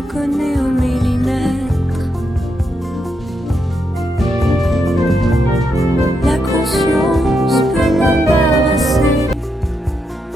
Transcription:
Already playing: woodwind section C4
0.01 trumpet section G#4
0.11 tuba D#2, trumpet section G4, concert bass drum
0.37 french horn section G3 A#3 D#4, trumpet section A#4, snare
0.63 tuba A#1, trumpet section C5, concert bass drum
0.87 french horn section G3 A#3 D#4, trumpet section D5, snare
1.14 tuba D#2, trumpet section D#5, concert bass drum
1.38 french horn section G3 C4 D#4, trumpet section G4, snare
1.64 tuba F2, trumpet section A4, concert bass drum
1.90 french horn section F3 C4 D#4, trumpet section C5, snare
2.15 tuba A#2, woodwind section A#3, trumpet section C5, concert bass drum
2.40 french horn section F3 A#3 D4, snare
2.66 tuba F2, trumpet section A#4, concert bass drum
2.91 french horn section F3 A#3 D4, snare
3.18 tuba A#2, concert bass drum, snare
3.42 french horn section F3 A#3 D4, trumpet section A4, woodwind section A4
3.68 tuba F2, trumpet section A#4, woodwind section A#4, concert bass drum, snare
3.93 french horn section F3 A#3 D4, woodwind section F5, trumpet section F5
4.19 tuba A#2, trombone section F3 A#3, euphonium G4, woodwind section D5, trumpet section D5, concert bass drum, snare, crash
4.45 french horn section F3 A#3 D4, snare
4.58 snare
4.70 tuba F2, euphonium F4, concert bass drum, snare
4.95 french horn section F3 A#3 D4, trumpet section C5, woodwind section C5, snare
5.09 snare
5.20 tuba A#2, euphonium D4, concert bass drum, snare
5.45 french horn section F3 A#3 D4, euphonium G4, trumpet section A#4, woodwind section A#4
5.59 snare
5.71 tuba F2, euphonium F4, trumpet section A4, woodwind section A4, concert bass drum
5.96 french horn section F3 A#3 D4, woodwind section C5, trumpet section C5
6.22 tuba C2, trombone section E3 A#3, euphonium E4, woodwind section G4, trumpet section G4, concert bass drum, snare, crash
6.46 french horn section E3 A#3 C4, woodwind section A4, trumpet section A4, snare
6.61 snare
6.72 tuba G1, euphonium D4, woodwind section G4, trumpet section G4, concert bass drum, snare
6.99 french horn section E3 A#3 C4, euphonium E4, snare
7.12 snare
7.23 tuba C2, euphonium G4, concert bass drum, snare
7.49 french horn section E3 A#3 C4, woodwind section A#4, trumpet section A#4
7.63 snare
7.74 tuba G1, euphonium E4, woodwind section C5, trumpet section C5, concert bass drum
8.01 french horn section E3 A#3 C4, trumpet section G5, woodwind section G5
8.26 tuba D#2, trombone section G3 C4, euphonium D#4, trumpet section D#5, woodwind section D#5, concert bass drum, snare, crash
8.51 french horn section G3 A#3 C4, snare
8.65 snare
8.77 tuba D#2, euphonium C4, concert bass drum, snare
9.02 french horn section G3 A#3 C4, trumpet section D5, woodwind section D5, snare
9.16 snare
9.27 tuba D#2, trombone section G3 C4, euphonium D#4, woodwind section C5, trumpet section C5, concert bass drum, snare

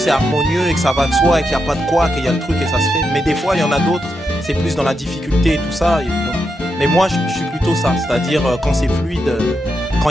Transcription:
Already playing: upright bass D2, steel-string acoustic guitar D3 A3 C4 F#4 A4
0.07 violin D#5
0.18 upright bass A2, steel-string acoustic guitar D3 A3 C4 F#4 A4, violin F#5
0.33 violin A5
0.44 upright bass G2, steel-string acoustic guitar D3 F3 A#3 D4 G4, violin A#5
0.59 violin A5
0.70 upright bass F2, steel-string acoustic guitar D3 F3 A#3 D4 G4, violin C6
0.86 violin C#6
0.95 upright bass C2, steel-string acoustic guitar C3 G3 A#3 E4 G4, violin D6
1.12 violin G5
1.21 upright bass A#1, steel-string acoustic guitar C3 G3 A#3 E4
1.25 steel-string acoustic guitar G4
1.41 violin D#5
1.47 upright bass F1, steel-string acoustic guitar F3 C4 D#4 A4
1.73 upright bass A1, steel-string acoustic guitar F3 C4 D#4 A4, violin G5
1.98 upright bass C2, steel-string acoustic guitar F3 C4 D#4 A4
2.03 violin F5
2.24 upright bass D#2, steel-string acoustic guitar F3 C4 A4, violin D#5
2.28 steel-string acoustic guitar D#4
2.40 violin F5
2.49 upright bass F2, steel-string acoustic guitar F3 C4 D#4 A4, violin F5
2.66 violin A5
2.75 upright bass G2, steel-string acoustic guitar F3 C4 D#4 A4
3.01 upright bass A2, steel-string acoustic guitar F3 C4 D#4 A4, violin G5
3.25 upright bass C3, steel-string acoustic guitar F3 C4 D#4 A4
3.42 violin F5
3.51 upright bass A#2, steel-string acoustic guitar F3 G#3 D4 F4 A#4, violin G#5
3.76 upright bass G2, steel-string acoustic guitar F3 G#3 D4 F4 A#4, violin G5
3.94 violin F5
4.01 upright bass F2, steel-string acoustic guitar F3 G#3 D4 F4 A#4
4.20 violin D5
4.27 upright bass D#2, steel-string acoustic guitar F3 G#3 D4 F4 A#4
4.44 violin D#5
4.53 upright bass F2, steel-string acoustic guitar F3 C4 D#4 A4
4.78 upright bass D2, steel-string acoustic guitar F3 C4 D#4 A4
5.04 upright bass C2, steel-string acoustic guitar F3 C4 D#4 A4
5.30 upright bass A1, steel-string acoustic guitar F3 C4 D#4 A4
5.47 violin D5
5.55 upright bass A#1, steel-string acoustic guitar F3 G#3 D4 F4 A#4
5.81 upright bass C2, steel-string acoustic guitar F3 G#3 D4 F4 A#4, violin G5
6.07 upright bass D2, steel-string acoustic guitar F3 G#3 D4 F4 A#4, violin F5
6.33 upright bass D#2, steel-string acoustic guitar F3 G#3 D4 F4 A#4, violin D#5
6.46 violin F5
6.59 upright bass F2, steel-string acoustic guitar F3 C4 D#4 A4, violin F5
6.74 violin A5
6.84 upright bass G2, steel-string acoustic guitar F3 C4 D#4 A4
7.09 upright bass A2, steel-string acoustic guitar F3 C4 D#4 A4, violin G5
7.35 upright bass C3, steel-string acoustic guitar F3 C4 D#4 A4
7.52 violin F5
7.60 upright bass A2, steel-string acoustic guitar F3 C4 D#4 A4, violin A5
7.86 upright bass D2, steel-string acoustic guitar F3 C4 D#4 A4, violin G5
8.04 violin F5
8.11 upright bass D#2, steel-string acoustic guitar F3 C4 D#4 A4
8.27 violin D5
8.37 upright bass C2, steel-string acoustic guitar F3 C4 D#4 A4
8.56 violin E5
8.63 upright bass A1, steel-string acoustic guitar E3 G3 C4 E4 A4
8.88 upright bass E2, steel-string acoustic guitar E3 G3 C4 E4 A4
9.13 upright bass D2, steel-string acoustic guitar D3 A3 C4 F#4 A4
9.39 upright bass C2, steel-string acoustic guitar D3 A3 C4 F#4 A4, violin C5
9.64 upright bass A#1, steel-string acoustic guitar D3 F3 A#3 D4 G4
9.69 violin D5
9.90 upright bass A1, steel-string acoustic guitar D3 F3 A#3 D4 G4, violin A5

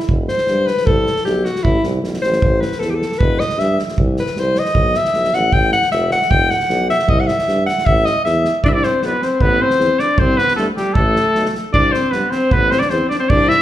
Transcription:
0.08 tuba E1, kick
0.28 alto saxophone C5, snare
0.38 snare
0.47 tuba G2, snare
0.67 alto saxophone B4, snare
0.77 snare
0.86 tuba C2, alto saxophone A4, kick
1.07 snare
1.16 snare
1.25 tuba B1, alto saxophone G4, snare
1.44 alto saxophone F#4, snare
1.55 snare
1.64 tuba A1, alto saxophone E4, kick
1.83 tuba C2, snare
2.02 tuba B1, snare
2.14 snare
2.22 tuba A1, alto saxophone C5, snare
2.33 snare
2.42 tuba A1, kick
2.61 alto saxophone B4, snare
2.72 snare
2.79 tuba E2, alto saxophone A4, snare
2.90 alto saxophone G4
2.95 alto saxophone A4
3.02 snare
3.12 snare
3.18 tuba E1, alto saxophone B4, kick
3.40 alto saxophone D#5, snare
3.50 snare
3.58 tuba G2, alto saxophone E5, snare
3.79 snare
3.88 snare
3.98 tuba C2, kick
4.17 alto saxophone B4, snare
4.26 snare
4.36 tuba C2, alto saxophone C5, snare
4.55 alto saxophone D#5, snare
4.65 snare
4.74 tuba B1, kick
4.94 alto saxophone E5, snare
5.05 snare
5.14 tuba B1, snare
5.24 snare
5.33 tuba A1, alto saxophone F#5, snare
5.52 tuba A1, alto saxophone G5, kick
5.72 alto saxophone F#5, snare
5.82 snare
5.91 tuba F1, alto saxophone E5, snare
6.11 alto saxophone F#5, snare
6.22 snare
6.30 tuba E1, alto saxophone G5, kick
6.50 alto saxophone F#5, snare
6.60 snare
6.70 tuba B1, snare
6.89 alto saxophone E5, snare
6.99 snare
7.08 tuba C2, alto saxophone D#5, kick
7.20 alto saxophone F#5
7.27 alto saxophone E5, snare
7.39 snare
7.48 tuba G2, snare
7.66 alto saxophone F#5, snare
7.78 snare
7.86 tuba A1, alto saxophone E5, kick
8.05 alto saxophone D#5, snare
8.25 tuba E2, alto saxophone E5, snare
8.45 snare
8.64 tuba C2, alto saxophone D4 E4, trumpet D5, kick
8.68 trumpet E5
8.73 alto saxophone D4, trumpet D5
8.83 alto saxophone C4, trumpet C5, snare
9.02 tuba B1, alto saxophone B3, trumpet B4, snare
9.22 alto saxophone C4, trumpet C5, snare
9.41 tuba A1, alto saxophone B3, trumpet B4, kick
9.61 alto saxophone C4, trumpet C5
9.70 snare
9.79 tuba E2, snare
9.99 alto saxophone D4, trumpet D5, snare
10.18 tuba C2, alto saxophone C4, trumpet C5, kick
10.37 alto saxophone B3, trumpet B4, snare
10.48 snare
10.56 tuba G2, trumpet A4, snare
10.60 alto saxophone A3
10.76 alto saxophone G3, trumpet G4, snare
10.93 tuba A1, alto saxophone A3, trumpet A4, kick
11.16 snare
11.35 tuba B1, snare
11.46 snare
11.55 snare
11.73 tuba C2, alto saxophone D4, trumpet D5, kick
11.92 alto saxophone C4, trumpet C5, snare
12.11 tuba G2, alto saxophone B3, trumpet B4, snare
12.30 alto saxophone C4, trumpet C5, snare
12.51 tuba A1, alto saxophone B3, trumpet B4, kick
12.71 alto saxophone C4, trumpet C5, snare
12.79 alto saxophone D4, trumpet D5, snare
12.90 tuba E2, alto saxophone C4, trumpet C5, snare
13.09 alto saxophone D4, trumpet D5, snare
13.19 alto saxophone C4, trumpet C5
13.29 tuba C2, alto saxophone D4, trumpet D5, kick
13.48 alto saxophone E4, trumpet E5, snare

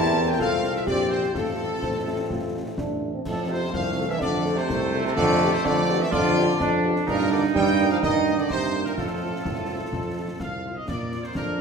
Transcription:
Already playing: tuba E2, trombone section A#3 C4, french horn section C4 G4 A#4, euphonium E4, trumpet section A5
0.27 trumpet section G5
0.38 tuba C2, trombone section A3 C4, french horn section C4 F4 A4, euphonium F4, trumpet section F5, concert bass drum, snare
0.64 snare
0.75 trumpet section E5, snare
0.86 tuba A#1, trombone section E3 C4, french horn section C4 E4 G4, euphonium G4, trumpet section D5, concert bass drum, snare
1.09 trumpet section C5
1.23 snare
1.34 tuba A1, trombone section F3 C4, french horn section C4 F4 A4, euphonium F4, trumpet section A4, concert bass drum, snare, crash
1.82 tuba A1, euphonium C4, concert bass drum, snare
2.06 euphonium E4
2.30 tuba A1, euphonium F4, concert bass drum, snare
2.66 euphonium E4
2.78 tuba A1, euphonium D4, concert bass drum, snare
3.14 euphonium C4
3.25 tuba F2, euphonium A2, trumpet section A4, concert bass drum, snare, crash
3.48 euphonium C3, french horn section C4 F4 A4, trumpet section C5
3.72 tuba C2, euphonium F3, trombone section A3, trumpet section F5, concert bass drum, snare
3.97 french horn section C4 F4 A4
4.07 euphonium E3, trumpet section E5
4.19 tuba F2, euphonium D3, trumpet section D5, concert bass drum, snare
4.45 french horn section C4 F4 A4, snare
4.56 euphonium C3, trumpet section C5, snare
4.68 tuba C2, concert bass drum, snare
4.94 french horn section C4 F4 A4
5.05 euphonium C3, trumpet section C5, snare
5.15 tuba F2, euphonium D3, trumpet section D5, concert bass drum, snare, crash
5.41 french horn section B3 F4 G4
5.51 euphonium C3, trumpet section C5
5.64 tuba F2, euphonium D3, trumpet section D5, concert bass drum, snare
5.88 french horn section B3 F4 G4
6.00 euphonium E3, trumpet section E5
6.11 tuba F2, euphonium D3, trombone section F4, trumpet section D5, concert bass drum, snare
6.36 french horn section B3 F4 G4, snare
6.48 snare
6.60 tuba F2, trombone section D4, concert bass drum, snare
6.83 french horn section B3 F4 G4
6.96 snare
7.07 tuba G2, euphonium A#2, trombone section D#4, trumpet section A#4, concert bass drum, snare, crash
7.30 euphonium D3, french horn section A#3 D#4 A#4, trumpet section D5
7.54 tuba G2, euphonium G3, trumpet section G5, concert bass drum, snare
7.79 french horn section A#3 D#4 A#4
7.90 euphonium F3, trumpet section F5
8.01 tuba G2, euphonium D#3, trumpet section D#5, concert bass drum, snare
8.26 french horn section A#3 D#4 A#4, snare
8.38 euphonium D3, trumpet section D5, snare
8.50 tuba G2, euphonium C3, trumpet section C5, concert bass drum, snare
8.74 french horn section A#3 D#4 A#4
8.85 euphonium A#2, trumpet section A#4, snare
8.96 tuba F2, euphonium A2, trombone section F4, trumpet section A4, concert bass drum, snare, crash
9.21 french horn section C4 F4
9.45 tuba C2, concert bass drum, snare
9.69 french horn section C4 F4
9.93 tuba F2, concert bass drum, snare
10.17 french horn section C4 F4
10.39 tuba C2, trumpet section F5, concert bass drum, snare
10.65 french horn section C4 F4
10.76 trumpet section D#5
10.86 tuba A#2, trombone section F3 A#3, trumpet section D5, concert bass drum, snare, crash
11.11 french horn section A#3 F4, snare
11.23 trumpet section C5, snare
11.34 tuba F2, euphonium D4, trumpet section A#4, concert bass drum, snare

